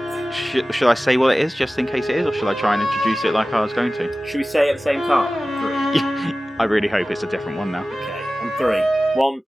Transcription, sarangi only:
0.00 0.96 F4 medium
1.75 2.41 G#4 medium
2.39 2.63 C5 medium
2.62 3.27 C#5 loud
3.26 3.36 G#4 medium
3.36 3.47 C5 soft
3.46 4.33 G#4 medium
4.96 5.29 F4 loud
5.28 6.65 C#4 loud
6.99 7.08 C5 medium
7.06 7.93 G#4 medium
7.91 8.09 C5 medium
8.09 8.21 C5 medium
8.21 8.61 C#5 medium
8.59 9.21 D#5 loud

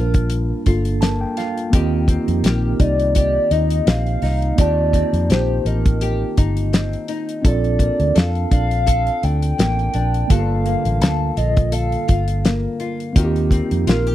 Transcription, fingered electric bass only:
0.00 0.52 A#1 loud
0.67 1.24 G1 medium
1.73 2.17 D#2 loud
2.28 2.41 F2 medium
2.44 2.72 A#1 medium
2.80 3.37 C2 medium
3.51 3.80 D#2 medium
3.87 4.16 A#1 medium
4.22 4.51 C2 medium
4.58 5.03 D#2 loud
5.13 5.31 F2 medium
5.29 5.58 A#1 medium
5.65 6.23 A1 medium
6.38 6.95 G1 medium
7.44 7.89 A#1 loud
8.00 8.13 D2 medium
8.16 8.44 F2 medium
8.51 9.09 A#1 medium
9.24 9.52 D2 medium
9.59 9.87 A1 medium
9.95 10.23 A#1 medium
10.30 10.74 G1 loud
10.85 11.01 A1 medium
11.01 11.30 D2 medium
11.37 11.94 A#1 medium
12.09 12.66 G1 medium
13.16 13.60 D#2 loud
13.71 13.84 F2 medium
13.87 14.15 A#1 loud

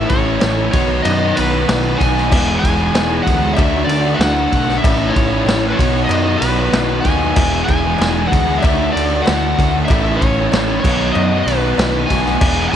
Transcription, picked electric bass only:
0.10 0.36 A1 medium
0.42 0.68 A1 medium
0.73 1.00 B1 loud
1.06 1.31 F#2 medium
1.38 1.64 B1 medium
1.69 1.95 B1 medium
2.00 2.33 B1 medium
2.32 2.58 E1 medium
2.64 2.89 E1 medium
2.93 3.20 E1 medium
3.27 3.53 D2 medium
3.59 3.84 D2 loud
3.87 4.14 D2 loud
4.19 4.46 D2 medium
4.53 4.79 B1 medium
4.84 5.10 A1 medium
5.16 5.42 A1 medium
5.45 5.72 A1 medium
5.79 6.05 B1 medium
6.10 6.36 F#2 loud
6.41 6.68 B1 medium
6.72 6.99 B1 medium
7.05 7.31 D#2 medium
7.36 7.63 E1 medium
7.69 7.94 E1 medium
8.00 8.26 E1 loud
8.32 8.58 D2 loud
8.65 8.90 D2 loud
8.95 9.21 D2 loud
9.28 9.53 D2 medium
9.59 9.84 D2 medium
9.91 10.16 A1 loud
10.22 10.47 A1 medium
10.52 10.78 A1 medium
10.85 11.10 B1 medium
11.16 11.41 F#2 loud
11.46 11.72 B1 loud
11.78 12.04 B1 medium
12.11 12.36 B1 loud
12.41 12.67 E1 medium

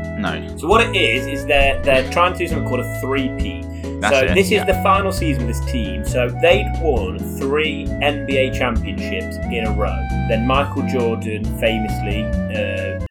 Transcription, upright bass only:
0.00 0.67 E2 loud
0.71 1.56 A1 medium
1.60 2.46 E2 loud
2.50 3.35 A1 medium
3.40 4.25 E2 loud
4.28 4.70 F#2 medium
4.72 5.14 F#2 loud
5.17 6.03 C#2 loud
6.07 6.48 B1 medium
6.50 6.93 B1 loud
6.96 7.82 E2 loud
7.86 8.27 A1 medium
8.30 8.72 A1 loud
8.76 9.61 E2 loud
9.65 10.06 C2 medium
10.09 10.51 C2 loud
10.54 11.39 G2 loud
11.44 11.85 B1 loud
11.88 12.29 B1 loud
12.33 13.06 F#2 loud

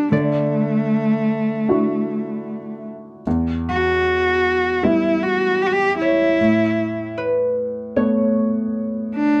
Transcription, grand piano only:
0.00 0.13 G3 soft
0.00 0.14 B3 soft
0.00 0.14 D4 medium
0.12 3.22 D3 medium
1.68 3.22 D4 soft
1.68 3.22 E4 soft
1.68 3.22 F#4 soft
3.27 6.36 E2 medium
4.83 6.35 G3 soft
4.83 6.36 B3 soft
4.83 6.36 E4 soft
6.41 9.40 A2 medium
7.96 9.40 A3 soft
7.96 9.40 B3 soft
7.96 9.40 C#5 soft

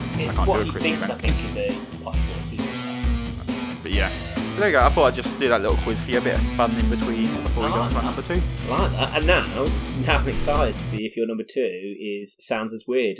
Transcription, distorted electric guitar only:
0.00 0.13 E2 medium
0.00 0.13 B2 loud
0.00 0.13 E3 loud
0.14 0.33 E2 medium
0.14 0.35 B2 loud
0.14 0.35 E3 loud
0.35 0.57 E2 loud
0.35 0.58 E3 loud
0.58 0.77 E2 medium
0.79 1.02 A2 loud
0.79 1.03 A3 loud
1.01 1.20 E2 medium
1.22 1.46 E2 loud
1.22 1.46 E3 loud
1.92 2.10 E2 medium
2.14 2.35 E2 loud
2.14 2.37 E3 loud
2.36 2.55 E2 medium
2.59 3.03 B2 loud
2.59 3.03 B3 loud
3.04 3.26 A#2 medium
3.04 3.26 A#3 loud
3.26 3.44 E2 medium
3.48 3.70 B2 medium
3.48 3.70 B3 loud
3.70 3.88 E2 medium
3.92 4.14 E2 loud
3.92 4.14 E3 loud
4.15 4.33 E2 medium
4.36 4.58 A2 loud
4.36 4.59 A3 loud
4.60 4.78 E2 medium
4.82 5.03 E2 medium
4.82 5.04 E3 loud
5.47 5.65 E2 medium
5.70 5.91 E2 loud
5.70 5.92 E3 loud
5.92 6.10 E2 medium
6.15 6.35 B2 medium
6.15 6.37 B3 loud
6.36 6.80 B2 medium
6.36 6.81 B3 loud
6.80 7.24 A2 loud
6.80 7.25 A3 medium
7.25 7.46 D3 loud
7.25 7.47 D4 loud
7.46 7.67 E2 medium
7.46 7.67 B2 loud
7.46 7.68 E3 loud
7.69 7.88 E2 medium
7.69 7.89 B2 medium
7.89 8.11 E2 loud
7.89 8.12 B2 loud
7.89 8.12 E3 loud
8.13 8.33 E2 medium
8.13 8.33 B2 medium
8.35 8.55 E2 medium
8.35 8.55 B2 medium
8.58 8.78 E2 medium
8.58 8.79 B2 loud
8.58 8.80 E3 loud
8.79 8.99 E2 medium
8.79 9.00 B2 medium
9.02 9.22 E2 medium
9.02 9.22 B2 medium
9.24 9.44 E2 medium
9.24 9.45 B2 loud
9.24 9.45 E3 medium
9.46 9.66 E2 medium
9.46 9.66 B2 medium
9.67 9.87 E2 loud
9.67 9.88 B2 loud
9.67 9.89 E3 loud
9.89 10.09 E2 medium
9.89 10.09 B2 medium
10.12 10.30 E2 medium
10.12 10.31 B2 medium
10.32 10.54 E2 medium
10.32 10.54 B2 loud
10.32 10.54 E3 loud
10.55 10.75 E2 medium
10.55 10.75 B2 medium
10.76 10.97 E2 medium
10.76 10.97 B2 medium

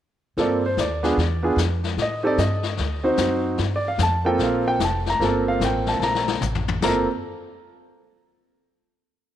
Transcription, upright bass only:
0.37 0.76 G2 medium
0.77 1.16 D#2 medium
1.17 1.56 E2 medium
1.56 1.96 F2 medium
1.97 2.36 A2 medium
2.38 2.77 G2 medium
2.79 3.17 D2 medium
3.18 3.57 F#2 medium
3.59 3.98 G2 medium
3.98 4.37 F2 medium
4.38 4.78 A#1 medium
4.79 5.18 F1 medium
5.19 5.59 G1 medium
5.60 5.99 A1 medium
5.99 6.39 A#1 medium
6.41 6.80 A1 medium
6.81 7.06 G1 medium

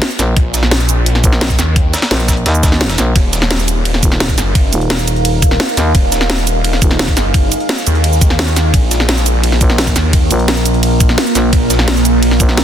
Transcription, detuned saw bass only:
0.37 1.22 A#1 loud
1.59 1.92 D#2 loud
3.16 4.01 D#1 loud
4.38 4.71 F#1 loud
5.95 6.80 D#1 loud
7.17 7.50 F#1 loud
7.87 8.72 D#2 loud
8.74 9.60 A#1 loud
9.96 10.29 D#2 loud
11.53 12.39 A#1 loud

